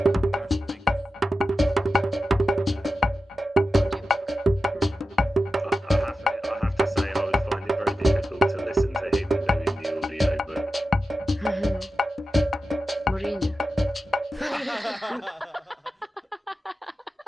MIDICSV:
0, 0, Header, 1, 5, 480
1, 0, Start_track
1, 0, Tempo, 358637
1, 2128, Time_signature, 12, 3, 24, 8
1, 19357, End_track
2, 0, Start_track
2, 0, Title_t, "Bombo"
2, 211, Note_on_c, 9, 43, 104
2, 345, Note_off_c, 9, 43, 0
2, 455, Note_on_c, 9, 37, 89
2, 589, Note_off_c, 9, 37, 0
2, 691, Note_on_c, 9, 37, 32
2, 825, Note_off_c, 9, 37, 0
2, 930, Note_on_c, 9, 37, 35
2, 1063, Note_off_c, 9, 37, 0
2, 1170, Note_on_c, 9, 37, 112
2, 1170, Note_on_c, 9, 43, 101
2, 1303, Note_off_c, 9, 37, 0
2, 1303, Note_off_c, 9, 43, 0
2, 1410, Note_on_c, 9, 37, 31
2, 1544, Note_off_c, 9, 37, 0
2, 1889, Note_on_c, 9, 37, 87
2, 2023, Note_off_c, 9, 37, 0
2, 2136, Note_on_c, 9, 43, 108
2, 2269, Note_off_c, 9, 43, 0
2, 2380, Note_on_c, 9, 37, 33
2, 2514, Note_off_c, 9, 37, 0
2, 2615, Note_on_c, 9, 37, 115
2, 2749, Note_off_c, 9, 37, 0
2, 3090, Note_on_c, 9, 43, 107
2, 3224, Note_off_c, 9, 43, 0
2, 3330, Note_on_c, 9, 37, 91
2, 3464, Note_off_c, 9, 37, 0
2, 3577, Note_on_c, 9, 37, 34
2, 3711, Note_off_c, 9, 37, 0
2, 4052, Note_on_c, 9, 37, 113
2, 4052, Note_on_c, 9, 43, 102
2, 4186, Note_off_c, 9, 37, 0
2, 4186, Note_off_c, 9, 43, 0
2, 4535, Note_on_c, 9, 37, 36
2, 4669, Note_off_c, 9, 37, 0
2, 4779, Note_on_c, 9, 37, 88
2, 4913, Note_off_c, 9, 37, 0
2, 5016, Note_on_c, 9, 43, 116
2, 5150, Note_off_c, 9, 43, 0
2, 5255, Note_on_c, 9, 37, 34
2, 5388, Note_off_c, 9, 37, 0
2, 5497, Note_on_c, 9, 37, 116
2, 5631, Note_off_c, 9, 37, 0
2, 5984, Note_on_c, 9, 43, 100
2, 6118, Note_off_c, 9, 43, 0
2, 6221, Note_on_c, 9, 37, 85
2, 6355, Note_off_c, 9, 37, 0
2, 6459, Note_on_c, 9, 37, 34
2, 6593, Note_off_c, 9, 37, 0
2, 6938, Note_on_c, 9, 37, 103
2, 6938, Note_on_c, 9, 43, 113
2, 7072, Note_off_c, 9, 37, 0
2, 7072, Note_off_c, 9, 43, 0
2, 7423, Note_on_c, 9, 37, 34
2, 7557, Note_off_c, 9, 37, 0
2, 7665, Note_on_c, 9, 37, 84
2, 7798, Note_off_c, 9, 37, 0
2, 7902, Note_on_c, 9, 43, 102
2, 8036, Note_off_c, 9, 43, 0
2, 8146, Note_on_c, 9, 37, 31
2, 8280, Note_off_c, 9, 37, 0
2, 8385, Note_on_c, 9, 37, 106
2, 8519, Note_off_c, 9, 37, 0
2, 8873, Note_on_c, 9, 43, 104
2, 9007, Note_off_c, 9, 43, 0
2, 9105, Note_on_c, 9, 37, 82
2, 9239, Note_off_c, 9, 37, 0
2, 9354, Note_on_c, 9, 37, 33
2, 9488, Note_off_c, 9, 37, 0
2, 9824, Note_on_c, 9, 37, 104
2, 9824, Note_on_c, 9, 43, 104
2, 9958, Note_off_c, 9, 37, 0
2, 9958, Note_off_c, 9, 43, 0
2, 10307, Note_on_c, 9, 37, 32
2, 10441, Note_off_c, 9, 37, 0
2, 10544, Note_on_c, 9, 37, 82
2, 10678, Note_off_c, 9, 37, 0
2, 10786, Note_on_c, 9, 37, 33
2, 10786, Note_on_c, 9, 43, 112
2, 10920, Note_off_c, 9, 37, 0
2, 10920, Note_off_c, 9, 43, 0
2, 11271, Note_on_c, 9, 37, 109
2, 11405, Note_off_c, 9, 37, 0
2, 11756, Note_on_c, 9, 37, 31
2, 11756, Note_on_c, 9, 43, 103
2, 11890, Note_off_c, 9, 37, 0
2, 11890, Note_off_c, 9, 43, 0
2, 11992, Note_on_c, 9, 37, 77
2, 12125, Note_off_c, 9, 37, 0
2, 12704, Note_on_c, 9, 37, 101
2, 12704, Note_on_c, 9, 43, 103
2, 12838, Note_off_c, 9, 37, 0
2, 12838, Note_off_c, 9, 43, 0
2, 13434, Note_on_c, 9, 37, 76
2, 13568, Note_off_c, 9, 37, 0
2, 13675, Note_on_c, 9, 43, 102
2, 13809, Note_off_c, 9, 43, 0
2, 13914, Note_on_c, 9, 37, 78
2, 14048, Note_off_c, 9, 37, 0
2, 14153, Note_on_c, 9, 37, 34
2, 14286, Note_off_c, 9, 37, 0
2, 14393, Note_on_c, 9, 37, 32
2, 14527, Note_off_c, 9, 37, 0
2, 14622, Note_on_c, 9, 37, 94
2, 14622, Note_on_c, 9, 43, 104
2, 14756, Note_off_c, 9, 37, 0
2, 14756, Note_off_c, 9, 43, 0
2, 14863, Note_on_c, 9, 37, 31
2, 14997, Note_off_c, 9, 37, 0
2, 15103, Note_on_c, 9, 37, 29
2, 15237, Note_off_c, 9, 37, 0
2, 15347, Note_on_c, 9, 37, 83
2, 15481, Note_off_c, 9, 37, 0
2, 15581, Note_on_c, 9, 43, 94
2, 15715, Note_off_c, 9, 43, 0
2, 16054, Note_on_c, 9, 37, 95
2, 16188, Note_off_c, 9, 37, 0
2, 16536, Note_on_c, 9, 43, 92
2, 16670, Note_off_c, 9, 43, 0
2, 16769, Note_on_c, 9, 37, 75
2, 16903, Note_off_c, 9, 37, 0
2, 17016, Note_on_c, 9, 37, 32
2, 17150, Note_off_c, 9, 37, 0
2, 17252, Note_on_c, 9, 37, 32
2, 17386, Note_off_c, 9, 37, 0
2, 17492, Note_on_c, 9, 37, 92
2, 17492, Note_on_c, 9, 43, 92
2, 17626, Note_off_c, 9, 37, 0
2, 17626, Note_off_c, 9, 43, 0
2, 17729, Note_on_c, 9, 37, 29
2, 17862, Note_off_c, 9, 37, 0
2, 17968, Note_on_c, 9, 37, 29
2, 18102, Note_off_c, 9, 37, 0
2, 18204, Note_on_c, 9, 37, 75
2, 18338, Note_off_c, 9, 37, 0
2, 18439, Note_on_c, 9, 43, 97
2, 18573, Note_off_c, 9, 43, 0
2, 18919, Note_on_c, 9, 37, 93
2, 19053, Note_off_c, 9, 37, 0
2, 19357, End_track
3, 0, Start_track
3, 0, Title_t, "Djembe"
3, 76, Note_on_c, 9, 63, 112
3, 193, Note_on_c, 9, 62, 81
3, 210, Note_off_c, 9, 63, 0
3, 312, Note_on_c, 9, 63, 83
3, 327, Note_off_c, 9, 62, 0
3, 446, Note_off_c, 9, 63, 0
3, 451, Note_on_c, 9, 62, 24
3, 585, Note_off_c, 9, 62, 0
3, 679, Note_on_c, 9, 64, 86
3, 813, Note_off_c, 9, 64, 0
3, 923, Note_on_c, 9, 62, 62
3, 923, Note_on_c, 9, 63, 65
3, 1057, Note_off_c, 9, 62, 0
3, 1057, Note_off_c, 9, 63, 0
3, 1635, Note_on_c, 9, 62, 113
3, 1649, Note_off_c, 9, 62, 0
3, 1649, Note_on_c, 9, 62, 24
3, 1763, Note_on_c, 9, 63, 74
3, 1783, Note_off_c, 9, 62, 0
3, 1880, Note_off_c, 9, 63, 0
3, 1880, Note_on_c, 9, 63, 86
3, 1885, Note_off_c, 9, 63, 0
3, 1885, Note_on_c, 9, 63, 67
3, 1997, Note_off_c, 9, 63, 0
3, 1997, Note_on_c, 9, 63, 80
3, 2130, Note_off_c, 9, 63, 0
3, 2133, Note_on_c, 9, 64, 80
3, 2267, Note_off_c, 9, 64, 0
3, 2362, Note_on_c, 9, 62, 103
3, 2368, Note_off_c, 9, 62, 0
3, 2368, Note_on_c, 9, 62, 60
3, 2483, Note_on_c, 9, 63, 84
3, 2501, Note_off_c, 9, 62, 0
3, 2605, Note_off_c, 9, 63, 0
3, 2605, Note_on_c, 9, 63, 83
3, 2726, Note_off_c, 9, 63, 0
3, 2726, Note_on_c, 9, 63, 82
3, 2851, Note_off_c, 9, 63, 0
3, 2851, Note_on_c, 9, 63, 64
3, 2985, Note_off_c, 9, 63, 0
3, 3089, Note_on_c, 9, 62, 103
3, 3209, Note_on_c, 9, 63, 86
3, 3223, Note_off_c, 9, 62, 0
3, 3325, Note_off_c, 9, 63, 0
3, 3325, Note_on_c, 9, 63, 85
3, 3340, Note_on_c, 9, 62, 25
3, 3450, Note_off_c, 9, 63, 0
3, 3450, Note_on_c, 9, 63, 77
3, 3474, Note_off_c, 9, 62, 0
3, 3576, Note_on_c, 9, 64, 78
3, 3583, Note_off_c, 9, 63, 0
3, 3710, Note_off_c, 9, 64, 0
3, 3818, Note_on_c, 9, 62, 60
3, 3818, Note_on_c, 9, 63, 58
3, 3952, Note_off_c, 9, 62, 0
3, 3952, Note_off_c, 9, 63, 0
3, 4769, Note_on_c, 9, 63, 116
3, 4777, Note_off_c, 9, 63, 0
3, 4777, Note_on_c, 9, 63, 62
3, 4911, Note_off_c, 9, 63, 0
3, 5013, Note_on_c, 9, 62, 88
3, 5013, Note_on_c, 9, 64, 73
3, 5147, Note_off_c, 9, 62, 0
3, 5147, Note_off_c, 9, 64, 0
3, 5254, Note_on_c, 9, 62, 65
3, 5388, Note_off_c, 9, 62, 0
3, 5739, Note_on_c, 9, 63, 58
3, 5873, Note_off_c, 9, 63, 0
3, 5970, Note_on_c, 9, 63, 95
3, 6104, Note_off_c, 9, 63, 0
3, 6212, Note_on_c, 9, 62, 79
3, 6216, Note_off_c, 9, 62, 0
3, 6216, Note_on_c, 9, 62, 22
3, 6350, Note_off_c, 9, 62, 0
3, 6451, Note_on_c, 9, 62, 77
3, 6454, Note_on_c, 9, 64, 76
3, 6585, Note_off_c, 9, 62, 0
3, 6588, Note_off_c, 9, 64, 0
3, 6699, Note_on_c, 9, 62, 55
3, 6699, Note_on_c, 9, 63, 56
3, 6833, Note_off_c, 9, 62, 0
3, 6833, Note_off_c, 9, 63, 0
3, 7177, Note_on_c, 9, 63, 97
3, 7310, Note_off_c, 9, 63, 0
3, 7415, Note_on_c, 9, 62, 91
3, 7549, Note_off_c, 9, 62, 0
3, 7656, Note_on_c, 9, 62, 85
3, 7790, Note_off_c, 9, 62, 0
3, 7902, Note_on_c, 9, 64, 65
3, 8035, Note_off_c, 9, 64, 0
3, 8138, Note_on_c, 9, 62, 53
3, 8272, Note_off_c, 9, 62, 0
3, 8617, Note_on_c, 9, 63, 51
3, 8751, Note_off_c, 9, 63, 0
3, 9094, Note_on_c, 9, 62, 115
3, 9227, Note_off_c, 9, 62, 0
3, 9335, Note_on_c, 9, 62, 81
3, 9338, Note_on_c, 9, 64, 76
3, 9469, Note_off_c, 9, 62, 0
3, 9471, Note_off_c, 9, 64, 0
3, 9575, Note_on_c, 9, 62, 81
3, 9583, Note_off_c, 9, 62, 0
3, 9583, Note_on_c, 9, 62, 59
3, 9583, Note_on_c, 9, 63, 58
3, 9717, Note_off_c, 9, 62, 0
3, 9717, Note_off_c, 9, 63, 0
3, 9825, Note_on_c, 9, 62, 86
3, 9959, Note_off_c, 9, 62, 0
3, 10058, Note_on_c, 9, 62, 109
3, 10192, Note_off_c, 9, 62, 0
3, 10299, Note_on_c, 9, 62, 86
3, 10432, Note_off_c, 9, 62, 0
3, 10531, Note_on_c, 9, 62, 90
3, 10547, Note_on_c, 9, 63, 61
3, 10665, Note_off_c, 9, 62, 0
3, 10681, Note_off_c, 9, 63, 0
3, 10770, Note_on_c, 9, 63, 105
3, 10786, Note_on_c, 9, 64, 76
3, 10904, Note_off_c, 9, 63, 0
3, 10919, Note_off_c, 9, 64, 0
3, 11027, Note_on_c, 9, 62, 62
3, 11161, Note_off_c, 9, 62, 0
3, 11259, Note_on_c, 9, 63, 109
3, 11393, Note_off_c, 9, 63, 0
3, 11498, Note_on_c, 9, 63, 59
3, 11632, Note_off_c, 9, 63, 0
3, 11738, Note_on_c, 9, 63, 102
3, 11871, Note_off_c, 9, 63, 0
3, 12217, Note_on_c, 9, 63, 106
3, 12221, Note_on_c, 9, 62, 29
3, 12221, Note_on_c, 9, 64, 89
3, 12351, Note_off_c, 9, 63, 0
3, 12355, Note_off_c, 9, 62, 0
3, 12355, Note_off_c, 9, 64, 0
3, 12459, Note_on_c, 9, 63, 99
3, 12462, Note_off_c, 9, 63, 0
3, 12462, Note_on_c, 9, 62, 61
3, 12462, Note_on_c, 9, 63, 64
3, 12596, Note_off_c, 9, 62, 0
3, 12596, Note_off_c, 9, 63, 0
3, 12705, Note_on_c, 9, 62, 25
3, 12839, Note_off_c, 9, 62, 0
3, 12941, Note_on_c, 9, 62, 25
3, 12942, Note_off_c, 9, 62, 0
3, 12942, Note_on_c, 9, 62, 95
3, 13076, Note_off_c, 9, 62, 0
3, 13420, Note_on_c, 9, 63, 71
3, 13554, Note_off_c, 9, 63, 0
3, 13666, Note_on_c, 9, 64, 68
3, 13800, Note_off_c, 9, 64, 0
3, 13907, Note_on_c, 9, 62, 56
3, 14040, Note_off_c, 9, 62, 0
3, 14146, Note_on_c, 9, 63, 75
3, 14280, Note_off_c, 9, 63, 0
3, 14861, Note_on_c, 9, 63, 57
3, 14995, Note_off_c, 9, 63, 0
3, 15102, Note_on_c, 9, 64, 82
3, 15236, Note_off_c, 9, 64, 0
3, 15340, Note_on_c, 9, 62, 58
3, 15474, Note_off_c, 9, 62, 0
3, 15580, Note_on_c, 9, 63, 74
3, 15714, Note_off_c, 9, 63, 0
3, 16302, Note_on_c, 9, 63, 68
3, 16436, Note_off_c, 9, 63, 0
3, 16538, Note_on_c, 9, 64, 80
3, 16672, Note_off_c, 9, 64, 0
3, 16775, Note_on_c, 9, 62, 66
3, 16909, Note_off_c, 9, 62, 0
3, 17014, Note_on_c, 9, 63, 79
3, 17148, Note_off_c, 9, 63, 0
3, 17725, Note_on_c, 9, 63, 60
3, 17859, Note_off_c, 9, 63, 0
3, 17963, Note_on_c, 9, 64, 80
3, 18097, Note_off_c, 9, 64, 0
3, 18209, Note_on_c, 9, 62, 57
3, 18343, Note_off_c, 9, 62, 0
3, 18445, Note_on_c, 9, 63, 71
3, 18579, Note_off_c, 9, 63, 0
3, 19165, Note_on_c, 9, 63, 61
3, 19298, Note_off_c, 9, 63, 0
3, 19357, End_track
4, 0, Start_track
4, 0, Title_t, "Shekere"
4, 683, Note_on_c, 9, 82, 54
4, 816, Note_off_c, 9, 82, 0
4, 919, Note_on_c, 9, 82, 18
4, 1053, Note_off_c, 9, 82, 0
4, 2128, Note_on_c, 9, 82, 60
4, 2262, Note_off_c, 9, 82, 0
4, 2604, Note_on_c, 9, 82, 18
4, 2738, Note_off_c, 9, 82, 0
4, 2843, Note_on_c, 9, 82, 17
4, 2977, Note_off_c, 9, 82, 0
4, 3574, Note_on_c, 9, 82, 53
4, 3708, Note_off_c, 9, 82, 0
4, 3823, Note_on_c, 9, 82, 19
4, 3957, Note_off_c, 9, 82, 0
4, 5016, Note_on_c, 9, 82, 59
4, 5150, Note_off_c, 9, 82, 0
4, 5493, Note_on_c, 9, 82, 20
4, 5627, Note_off_c, 9, 82, 0
4, 5734, Note_on_c, 9, 82, 20
4, 5868, Note_off_c, 9, 82, 0
4, 6452, Note_on_c, 9, 82, 58
4, 6586, Note_off_c, 9, 82, 0
4, 7662, Note_on_c, 9, 82, 19
4, 7796, Note_off_c, 9, 82, 0
4, 7902, Note_on_c, 9, 82, 61
4, 8035, Note_off_c, 9, 82, 0
4, 8622, Note_on_c, 9, 82, 18
4, 8755, Note_off_c, 9, 82, 0
4, 9329, Note_on_c, 9, 82, 60
4, 9463, Note_off_c, 9, 82, 0
4, 9568, Note_on_c, 9, 82, 19
4, 9702, Note_off_c, 9, 82, 0
4, 10540, Note_on_c, 9, 82, 19
4, 10674, Note_off_c, 9, 82, 0
4, 10777, Note_on_c, 9, 82, 65
4, 10911, Note_off_c, 9, 82, 0
4, 11014, Note_on_c, 9, 82, 19
4, 11148, Note_off_c, 9, 82, 0
4, 12224, Note_on_c, 9, 82, 57
4, 12358, Note_off_c, 9, 82, 0
4, 12943, Note_on_c, 9, 82, 18
4, 13077, Note_off_c, 9, 82, 0
4, 13174, Note_on_c, 9, 82, 19
4, 13308, Note_off_c, 9, 82, 0
4, 13416, Note_on_c, 9, 82, 20
4, 13550, Note_off_c, 9, 82, 0
4, 13656, Note_on_c, 9, 82, 63
4, 13790, Note_off_c, 9, 82, 0
4, 14378, Note_on_c, 9, 82, 47
4, 14512, Note_off_c, 9, 82, 0
4, 15103, Note_on_c, 9, 82, 60
4, 15237, Note_off_c, 9, 82, 0
4, 15574, Note_on_c, 9, 82, 20
4, 15708, Note_off_c, 9, 82, 0
4, 15812, Note_on_c, 9, 82, 42
4, 15946, Note_off_c, 9, 82, 0
4, 16521, Note_on_c, 9, 82, 60
4, 16655, Note_off_c, 9, 82, 0
4, 17247, Note_on_c, 9, 82, 44
4, 17380, Note_off_c, 9, 82, 0
4, 17959, Note_on_c, 9, 82, 56
4, 18093, Note_off_c, 9, 82, 0
4, 18445, Note_on_c, 9, 82, 18
4, 18579, Note_off_c, 9, 82, 0
4, 18679, Note_on_c, 9, 82, 43
4, 18812, Note_off_c, 9, 82, 0
4, 19357, End_track
5, 0, Start_track
5, 0, Title_t, "Drums"
5, 445, Note_on_c, 9, 56, 45
5, 578, Note_off_c, 9, 56, 0
5, 1163, Note_on_c, 9, 56, 51
5, 1297, Note_off_c, 9, 56, 0
5, 2128, Note_on_c, 9, 56, 69
5, 2261, Note_off_c, 9, 56, 0
5, 2615, Note_on_c, 9, 56, 51
5, 2749, Note_off_c, 9, 56, 0
5, 2850, Note_on_c, 9, 56, 49
5, 2984, Note_off_c, 9, 56, 0
5, 3323, Note_on_c, 9, 56, 46
5, 3457, Note_off_c, 9, 56, 0
5, 3809, Note_on_c, 9, 56, 48
5, 3943, Note_off_c, 9, 56, 0
5, 4046, Note_on_c, 9, 56, 47
5, 4180, Note_off_c, 9, 56, 0
5, 4526, Note_on_c, 9, 56, 46
5, 4660, Note_off_c, 9, 56, 0
5, 5006, Note_on_c, 9, 56, 56
5, 5139, Note_off_c, 9, 56, 0
5, 5498, Note_on_c, 9, 56, 44
5, 5631, Note_off_c, 9, 56, 0
5, 5733, Note_on_c, 9, 56, 48
5, 5866, Note_off_c, 9, 56, 0
5, 6216, Note_on_c, 9, 56, 44
5, 6349, Note_off_c, 9, 56, 0
5, 6936, Note_on_c, 9, 56, 46
5, 7070, Note_off_c, 9, 56, 0
5, 7418, Note_on_c, 9, 56, 55
5, 7552, Note_off_c, 9, 56, 0
5, 7902, Note_on_c, 9, 56, 70
5, 8036, Note_off_c, 9, 56, 0
5, 8383, Note_on_c, 9, 56, 56
5, 8517, Note_off_c, 9, 56, 0
5, 8622, Note_on_c, 9, 56, 57
5, 8755, Note_off_c, 9, 56, 0
5, 9095, Note_on_c, 9, 56, 52
5, 9229, Note_off_c, 9, 56, 0
5, 9577, Note_on_c, 9, 56, 54
5, 9711, Note_off_c, 9, 56, 0
5, 9816, Note_on_c, 9, 56, 54
5, 9950, Note_off_c, 9, 56, 0
5, 10299, Note_on_c, 9, 56, 58
5, 10433, Note_off_c, 9, 56, 0
5, 10788, Note_on_c, 9, 56, 68
5, 10922, Note_off_c, 9, 56, 0
5, 11266, Note_on_c, 9, 56, 51
5, 11400, Note_off_c, 9, 56, 0
5, 11492, Note_on_c, 9, 56, 51
5, 11626, Note_off_c, 9, 56, 0
5, 11975, Note_on_c, 9, 56, 46
5, 12109, Note_off_c, 9, 56, 0
5, 12455, Note_on_c, 9, 56, 51
5, 12589, Note_off_c, 9, 56, 0
5, 12699, Note_on_c, 9, 56, 54
5, 12833, Note_off_c, 9, 56, 0
5, 13179, Note_on_c, 9, 56, 54
5, 13313, Note_off_c, 9, 56, 0
5, 13655, Note_on_c, 9, 56, 59
5, 13789, Note_off_c, 9, 56, 0
5, 14132, Note_on_c, 9, 56, 49
5, 14266, Note_off_c, 9, 56, 0
5, 14377, Note_on_c, 9, 56, 49
5, 14510, Note_off_c, 9, 56, 0
5, 14857, Note_on_c, 9, 56, 45
5, 14991, Note_off_c, 9, 56, 0
5, 15327, Note_on_c, 9, 56, 48
5, 15461, Note_off_c, 9, 56, 0
5, 15569, Note_on_c, 9, 56, 46
5, 15703, Note_off_c, 9, 56, 0
5, 16047, Note_on_c, 9, 56, 50
5, 16181, Note_off_c, 9, 56, 0
5, 16519, Note_on_c, 9, 56, 67
5, 16653, Note_off_c, 9, 56, 0
5, 17003, Note_on_c, 9, 56, 53
5, 17137, Note_off_c, 9, 56, 0
5, 17246, Note_on_c, 9, 56, 52
5, 17380, Note_off_c, 9, 56, 0
5, 17724, Note_on_c, 9, 56, 44
5, 17858, Note_off_c, 9, 56, 0
5, 18200, Note_on_c, 9, 56, 46
5, 18334, Note_off_c, 9, 56, 0
5, 18438, Note_on_c, 9, 56, 50
5, 18572, Note_off_c, 9, 56, 0
5, 18913, Note_on_c, 9, 56, 50
5, 19047, Note_off_c, 9, 56, 0
5, 19357, End_track
0, 0, End_of_file